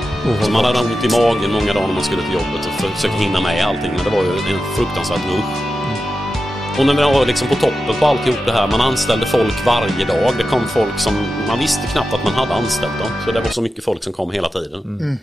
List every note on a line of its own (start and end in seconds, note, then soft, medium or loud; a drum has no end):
0.00 0.38 D2 medium
0.00 1.60 D2 medium
0.00 0.81 A2 medium
0.00 0.44 D3 medium
0.00 0.41 D#5 medium
0.00 3.95 F#5 medium
0.00 3.95 A5 medium
0.00 3.95 D6 medium
0.00 kick medium
0.00 closed hi-hat medium
0.05 0.43 A3 medium
0.05 0.42 F#4 medium
0.24 tambourine soft
0.41 1.17 A1 medium
0.41 0.81 D3 medium
0.41 0.82 A3 medium
0.41 0.83 F#4 medium
0.41 1.64 D5 medium
0.41 snare loud
0.41 closed hi-hat medium
0.81 1.60 A2 medium
0.81 1.24 D3 medium
0.81 1.22 A3 medium
0.81 1.22 F#4 medium
0.81 closed hi-hat medium
0.81 tambourine medium
1.20 1.58 D2 medium
1.20 1.61 A3 medium
1.20 1.62 F#4 medium
1.20 closed hi-hat medium
1.25 1.61 D3 medium
1.60 2.75 D2 loud
1.60 2.40 D2 medium
1.60 2.39 A2 medium
1.60 2.02 D3 medium
1.60 2.01 A3 medium
1.60 1.99 F#4 medium
1.60 1.97 C5 medium
1.60 kick loud
1.60 closed hi-hat medium
1.60 tambourine medium
1.98 2.41 A3 medium
1.98 2.41 F#4 medium
1.98 2.39 A#4 medium
1.98 closed hi-hat medium
2.03 2.39 D3 medium
2.39 3.17 A2 medium
2.39 2.81 D3 medium
2.39 2.79 A3 medium
2.39 2.78 F#4 medium
2.39 2.78 A4 medium
2.39 kick medium
2.39 closed hi-hat medium
2.39 tambourine medium
2.60 tambourine soft
2.79 3.55 A1 medium
2.79 3.18 D3 medium
2.79 3.19 A3 medium
2.79 3.19 F#4 medium
2.79 3.64 A4 medium
2.79 snare loud
2.79 closed hi-hat medium
3.18 3.95 A2 medium
3.18 3.59 D3 medium
3.18 3.57 A3 medium
3.18 3.56 F#4 medium
3.18 closed hi-hat medium
3.18 tambourine medium
3.57 3.99 D2 medium
3.57 3.96 D3 medium
3.57 3.95 A3 medium
3.57 3.95 F#4 medium
3.57 closed hi-hat medium
3.97 5.12 G1 loud
3.97 6.34 G2 medium
3.97 4.76 D3 medium
3.97 4.39 G3 loud
3.97 4.39 B3 medium
3.97 4.39 D4 medium
3.97 4.37 G4 medium
3.97 4.37 B4 medium
3.97 13.44 B5 medium
3.97 kick medium
3.97 closed hi-hat medium
3.97 tambourine medium
4.01 13.44 D5 medium
4.01 13.44 D6 medium
4.37 4.77 G3 medium
4.37 4.78 B3 medium
4.37 4.79 D4 medium
4.37 4.79 G4 medium
4.37 5.15 C5 medium
4.37 closed hi-hat medium
4.37 tambourine soft
4.76 5.21 G3 medium
4.76 5.20 B3 medium
4.76 5.19 D4 medium
4.76 5.18 G4 medium
4.76 kick medium
4.76 closed hi-hat medium
4.76 tambourine medium
4.97 tambourine soft
5.16 5.92 D2 medium
5.16 5.58 D4 medium
5.16 5.58 G4 medium
5.16 6.35 B4 medium
5.16 snare medium
5.16 closed hi-hat medium
5.20 5.56 G3 medium
5.20 5.57 B3 medium
5.55 5.99 G3 medium
5.55 5.98 B3 medium
5.55 5.98 D4 medium
5.55 closed hi-hat medium
5.55 tambourine medium
5.59 5.96 G4 medium
5.95 6.32 G1 medium
5.95 6.36 B3 medium
5.95 6.36 D4 medium
5.95 6.36 G4 medium
5.95 closed hi-hat medium
5.99 6.35 G3 medium
6.34 7.49 G1 medium
6.34 8.69 G2 medium
6.34 7.14 D3 medium
6.34 6.77 G3 medium
6.34 6.76 B3 medium
6.34 6.75 D4 medium
6.34 6.74 G4 medium
6.34 6.76 A4 medium
6.34 kick loud
6.34 closed hi-hat medium
6.34 tambourine medium
6.54 tambourine soft
6.74 7.13 G3 medium
6.74 7.14 B3 medium
6.74 7.15 D4 medium
6.74 7.15 G4 medium
6.74 7.13 G4 medium
6.74 closed hi-hat medium
7.13 7.55 G3 medium
7.13 7.54 B3 medium
7.13 7.53 D4 medium
7.13 7.52 F#4 medium
7.13 7.52 G4 medium
7.13 kick medium
7.13 closed hi-hat medium
7.13 tambourine medium
7.35 tambourine soft
7.52 8.28 D2 medium
7.52 7.92 G3 medium
7.52 7.93 B3 medium
7.52 7.93 D4 medium
7.52 8.38 F#4 medium
7.52 7.95 G4 medium
7.52 snare loud
7.52 closed hi-hat medium
7.52 tambourine soft
7.74 tambourine soft
7.92 8.33 G3 medium
7.92 8.33 B3 medium
7.92 8.31 D4 medium
7.92 8.31 G4 medium
7.92 closed hi-hat medium
7.92 tambourine medium
8.31 8.69 G1 medium
8.31 8.70 G3 medium
8.31 8.70 B3 medium
8.31 8.71 D4 medium
8.31 8.72 G4 medium
8.31 closed hi-hat medium
8.69 9.86 G1 loud
8.69 11.07 G2 medium
8.69 9.50 D3 medium
8.69 9.10 G3 medium
8.69 9.09 B3 medium
8.69 9.08 D4 medium
8.69 9.08 G4 loud
8.69 9.12 F#5 loud
8.69 kick loud
8.69 closed hi-hat medium
8.69 tambourine medium
9.08 9.47 G3 medium
9.08 9.48 B3 medium
9.08 9.48 D4 medium
9.08 9.49 G4 medium
9.08 closed hi-hat medium
9.08 tambourine soft
9.13 9.90 G5 loud
9.47 9.89 G3 medium
9.47 9.89 B3 medium
9.47 9.87 D4 medium
9.47 9.87 G4 medium
9.47 kick medium
9.47 closed hi-hat medium
9.47 tambourine medium
9.71 tambourine soft
9.89 10.65 D2 medium
9.89 10.26 G3 medium
9.89 10.27 B3 medium
9.89 10.27 D4 medium
9.89 10.28 G4 medium
9.89 11.09 F#5 medium
9.89 snare loud
9.89 closed hi-hat medium
10.27 10.68 G3 medium
10.27 10.67 B3 medium
10.27 10.67 D4 medium
10.27 10.65 G4 medium
10.27 closed hi-hat medium
10.27 tambourine loud
10.67 11.06 G1 medium
10.67 11.06 G3 medium
10.67 11.08 B3 medium
10.67 11.08 D4 medium
10.67 11.08 G4 medium
10.67 closed hi-hat medium
11.07 12.23 G1 medium
11.07 11.87 G2 medium
11.07 11.87 D3 medium
11.07 11.48 G3 medium
11.07 11.47 B3 medium
11.07 11.47 D4 medium
11.07 11.46 G4 medium
11.07 11.50 G5 loud
11.07 kick loud
11.07 closed hi-hat medium
11.07 tambourine loud
11.46 11.85 G3 medium
11.46 11.86 B3 medium
11.46 11.87 D4 medium
11.46 11.88 G4 medium
11.46 closed hi-hat medium
11.46 tambourine soft
11.51 12.27 A5 medium
11.86 12.28 G3 medium
11.86 12.27 B3 medium
11.86 12.27 D4 medium
11.86 12.26 G4 medium
11.86 kick medium
11.86 closed hi-hat medium
11.86 tambourine loud
12.08 tambourine soft
12.26 13.02 D2 medium
12.26 12.66 G3 medium
12.26 12.67 B3 medium
12.26 12.68 D4 medium
12.26 12.68 G4 medium
12.26 13.50 G5 loud
12.26 snare medium
12.26 closed hi-hat medium
12.65 13.08 G3 medium
12.65 13.07 B3 medium
12.65 closed hi-hat medium
12.65 tambourine medium
12.69 13.06 D4 medium
12.69 13.05 G4 medium
13.05 13.46 G1 medium
13.05 13.44 B3 medium
13.05 13.44 D4 medium
13.05 13.44 G4 medium
13.05 closed hi-hat medium
13.09 13.45 G3 medium
13.44 13.53 A1 loud
13.44 13.53 A2 medium
13.44 13.53 E3 medium
13.44 13.53 A3 medium
13.44 13.53 C#4 medium
13.44 13.53 E4 loud
13.44 13.53 A4 medium
13.44 13.53 D#5 loud
13.44 kick loud
13.44 closed hi-hat medium
13.44 tambourine medium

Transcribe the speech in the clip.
Så man hade ont i magen många dagar när man skulle till jobbet och försökte hinna med allting. Men det var ju en fruktansvärt rush. Och när vi var liksom på toppen på alltihop det här, man anställde folk varje dag. Det kom folk som, man visste knappt att man hade anställt dem. Så det var så mycket folk som kom hela tiden.